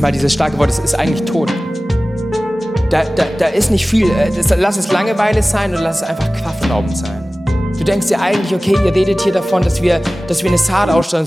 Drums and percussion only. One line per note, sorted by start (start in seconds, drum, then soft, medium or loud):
0.02 shaker soft
0.06 shaker medium
0.17 closed hi-hat medium
0.17 shaker soft
0.20 shaker soft
0.46 shaker soft
0.61 kick loud
0.61 shaker medium
0.89 shaker soft
0.92 shaker soft
1.05 closed hi-hat medium
1.05 shaker soft
1.07 shaker soft
1.32 shaker soft
1.47 snare loud
1.47 clap medium
1.47 shaker medium
1.75 shaker medium
1.75 shaker soft
1.90 kick loud
1.90 closed hi-hat medium
1.90 shaker soft
2.18 shaker soft
2.34 shaker medium
2.60 shaker soft
2.60 shaker medium
2.76 kick loud
2.76 closed hi-hat medium
2.76 shaker soft
3.02 shaker soft
3.05 shaker soft
3.18 shaker medium
3.20 snare loud
3.20 clap medium
3.20 shaker medium
3.45 shaker soft
3.48 shaker soft
3.61 closed hi-hat medium
3.61 shaker soft
3.89 shaker soft
4.04 shaker medium
4.06 shaker medium
4.31 shaker medium
4.34 shaker medium
4.46 kick loud
4.46 closed hi-hat medium
4.46 shaker soft
4.74 shaker soft
4.89 snare medium
4.89 clap medium
4.89 shaker medium
5.17 shaker medium
5.33 kick medium
5.33 closed hi-hat medium
5.33 shaker soft
5.60 shaker soft
5.75 shaker medium
5.77 shaker medium
6.02 shaker soft
6.05 shaker medium
6.21 closed hi-hat medium
6.21 shaker soft
6.45 shaker soft
6.48 shaker soft
6.60 shaker medium
6.63 snare loud
6.63 clap medium
6.63 shaker medium
6.88 shaker soft
6.90 shaker soft
7.04 closed hi-hat medium
7.04 shaker medium
7.04 shaker soft
7.32 shaker soft
7.47 kick loud
7.47 shaker medium
7.49 shaker medium
7.74 shaker medium
7.77 shaker soft
7.91 closed hi-hat medium
7.91 shaker soft
7.93 shaker soft
8.18 shaker soft
8.33 snare loud
8.33 clap medium
8.33 shaker medium
8.60 shaker soft
8.60 shaker medium
8.76 kick medium
8.76 closed hi-hat medium
8.76 shaker soft
9.04 shaker soft
9.19 shaker medium
9.46 shaker soft
9.48 shaker medium
9.62 kick medium
9.62 closed hi-hat medium
9.62 shaker soft
9.89 shaker soft
9.91 shaker soft
10.04 shaker medium
10.06 snare loud
10.06 clap medium
10.06 shaker medium
10.31 shaker soft
10.33 shaker soft
10.47 closed hi-hat medium
10.47 shaker soft
10.48 shaker soft
10.74 shaker soft
10.90 shaker medium
10.91 shaker soft